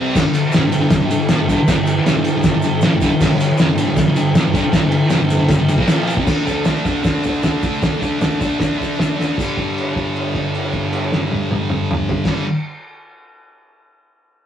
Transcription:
Already playing: distorted electric guitar C3 G3
0.00 distorted electric guitar C4
0.15 distorted electric guitar G2 D3, kick, snare, crash, shaker
0.25 distorted electric guitar G2 D3
0.34 ride, shaker
0.52 distorted electric guitar F2, snare, ride, shaker
0.56 distorted electric guitar C3
0.64 distorted electric guitar G2 D3
0.72 distorted electric guitar G2 D3, ride, shaker
0.80 distorted electric guitar G2 D3
0.90 kick, snare, ride, shaker
1.00 distorted electric guitar G2 D3
1.10 distorted electric guitar G2 D3, ride, shaker
1.29 distorted electric guitar A#2 F3, snare, ride, shaker
1.41 distorted electric guitar G2 D3
1.49 distorted electric guitar G2 D3, kick, ride, shaker
1.59 muted distorted electric guitar stroke
1.68 distorted electric guitar G2 D3, kick, snare, ride, shaker
1.78 distorted electric guitar G2 D3
1.87 ride, shaker
2.06 distorted electric guitar F2 C3, snare, ride, shaker
2.16 distorted electric guitar G2 D3
2.23 distorted electric guitar G2 D3, ride, shaker
2.36 distorted electric guitar G2 D3
2.43 kick, snare, ride, shaker
2.55 distorted electric guitar G2 D3
2.62 distorted electric guitar D3, ride, shaker
2.66 distorted electric guitar G2
2.81 distorted electric guitar A#2 F3, snare, ride, shaker
2.94 distorted electric guitar G2 D3
3.01 distorted electric guitar G2 D3, kick, ride, shaker
3.13 muted distorted electric guitar stroke
3.21 distorted electric guitar G2 D3, kick, snare, crash, shaker
3.33 distorted electric guitar G2 D3
3.40 ride, shaker
3.58 distorted electric guitar F2 C3, snare, ride, shaker
3.70 distorted electric guitar G2 D3
3.78 distorted electric guitar G2 D3, ride, shaker
3.87 distorted electric guitar G2 D3
3.97 kick, snare, ride, shaker
4.08 distorted electric guitar G2 D3
4.16 distorted electric guitar G2 D3, ride, shaker
4.35 distorted electric guitar A#2 F3, snare, ride, shaker
4.45 distorted electric guitar G2 D3
4.53 distorted electric guitar G2 D3, kick, ride, shaker
4.65 muted distorted electric guitar stroke
4.72 distorted electric guitar G2 D3, kick, snare, ride, shaker
4.84 distorted electric guitar G2 D3
4.92 ride
5.10 distorted electric guitar F2 C3, snare, ride, shaker
5.22 distorted electric guitar G2 D3
5.30 distorted electric guitar G2 D3, ride, shaker
5.39 distorted electric guitar G2 D3
5.48 kick, snare, ride, shaker
5.59 distorted electric guitar G2 D3
5.68 distorted electric guitar G2 D3, ride, shaker
5.78 distorted electric guitar A#2 F3 A#3, kick
5.87 snare, ride, shaker
6.07 ride, shaker
6.16 distorted electric guitar C3 G3, kick
6.25 distorted electric guitar D3 A3 D4, kick, snare, floor tom, crash, shaker
6.39 shaker
6.44 distorted electric guitar D3 A3 D4, floor tom, shaker
6.65 distorted electric guitar D3 A3 D4, snare, floor tom, shaker
6.84 distorted electric guitar D3 A3 D4, kick, floor tom, shaker
6.96 shaker
7.02 distorted electric guitar D3 A3 D4, kick, snare, floor tom, shaker
7.14 shaker
7.23 distorted electric guitar D3 A3 D4, floor tom, shaker
7.43 distorted electric guitar D3 A3 D4, snare, floor tom, shaker
7.62 distorted electric guitar D3 A3 D4, kick, floor tom, shaker
7.73 shaker
7.82 distorted electric guitar D3 A3 D4, kick, snare, floor tom, shaker
8.01 distorted electric guitar D3 A3 D4, floor tom, shaker
8.20 distorted electric guitar D3 A3 D4, snare, floor tom, shaker
8.40 distorted electric guitar D3 A3 D4, kick, floor tom, shaker
8.59 distorted electric guitar D3 A3 D4, kick, snare, floor tom, shaker
8.77 distorted electric guitar D3 A3 D4, floor tom
8.82 shaker
8.93 distorted electric guitar D3, shaker
8.98 distorted electric guitar A3 D4, snare, floor tom, shaker
9.17 distorted electric guitar D3 A3 D4, snare
9.22 shaker
9.33 distorted electric guitar G2, shaker
9.38 distorted electric guitar D3 G3, kick, crash, shaker
9.57 kick, crash
9.78 crash
9.96 kick, crash
10.16 crash
10.35 kick, crash
10.54 crash
10.73 kick, crash
10.92 crash
11.12 snare
11.32 high tom
11.51 high tom
11.70 mid tom
11.91 mid tom
12.09 floor tom
12.25 distorted electric guitar G2 D3 G3, kick, snare, crash

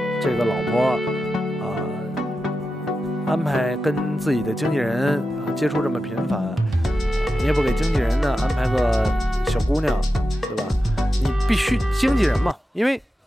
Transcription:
Already playing: analog synth pad D3 F#3 A3 F#4, alto saxophone B4
0.24 synth pluck D3 F#3 A3 F#4, alto saxophone A4
0.67 synth pluck D3 F#3 A3 F#4
1.07 synth pluck D3 F#3 A3 F#4
1.34 synth pluck D3 F#3 A3 F#4
1.77 synth pluck D3 F#3 A3 F#4
2.17 synth pluck D3 G3 B3 F#4, analog synth pad G3 B3 F#4
2.44 synth pluck D3 G3 B3 F#4
2.87 synth pluck D3 G3 B3 F#4
3.27 synth pluck D3 G3 B3 F#4
3.54 synth pluck D3 G3 B3 F#4
3.97 synth pluck D3 G3 B3 F#4
4.64 synth pluck C3 G3 B3 E4, analog synth pad C3 E4
5.07 synth pluck C3 G3 B3 E4
5.47 synth pluck C3 G3 B3 E4
5.74 synth pluck C3 G3 B3 E4
6.17 synth pluck C3 G3 B3 E4
6.30 high tom
6.57 mid tom
6.73 floor tom
6.85 sub bass D1, synth pluck D3 F#3 A3 F#4, alto saxophone A4, kick, shaker
7.00 shaker
7.13 shaker
7.27 sub bass E1, synth pluck D3 F#3 A3 F#4, cross-stick, mid tom, shaker
7.40 kick, shaker
7.55 shaker
7.67 sub bass D1, synth pluck D3 F#3 A3 F#4, cross-stick, shaker
7.83 shaker
7.95 sub bass F#1, synth pluck D3 F#3 A3 F#4, alto saxophone E4, kick, shaker
8.10 shaker
8.23 cross-stick, shaker
8.37 sub bass F#1, synth pluck D3 F#3 A3 F#4, alto saxophone F#4, shaker
8.50 kick, cross-stick, shaker
8.65 mid tom, shaker
8.78 sub bass A1, alto saxophone F#4, cross-stick, shaker
8.93 shaker
9.05 sub bass D1, synth pluck D3 F#3 A3 F#4, kick, shaker
9.20 shaker
9.33 shaker
9.47 sub bass E1, synth pluck D3 F#3 A3 F#4, cross-stick, mid tom, shaker
9.60 kick, shaker
9.75 shaker
9.87 sub bass D1, synth pluck D3 F#3 A3 F#4, cross-stick, shaker
10.03 shaker
10.15 synth pluck D3 F#3 A3 F#4, kick, shaker
10.31 shaker
10.43 cross-stick, shaker
10.58 synth pluck D3 F#3 A3 F#4, cross-stick, shaker
10.70 sub bass D1, kick, shaker
10.85 mid tom, shaker
10.97 sub bass G1, synth pluck D3 G3 B3 F#4, shaker
11.13 shaker
11.25 synth pluck D3 G3 B3 F#5, alto saxophone G4, kick, shaker
11.40 shaker
11.53 shaker
11.67 sub bass G1, synth pluck D3 G3 B3 F#4, cross-stick, mid tom, shaker
11.80 alto saxophone G4, kick, shaker
11.95 shaker
12.08 sub bass A1, synth pluck D3 G3 B3 F#4, alto saxophone G4, cross-stick, shaker
12.23 shaker
12.35 sub bass G1, synth pluck D3 G3 B3 F#4, kick, shaker

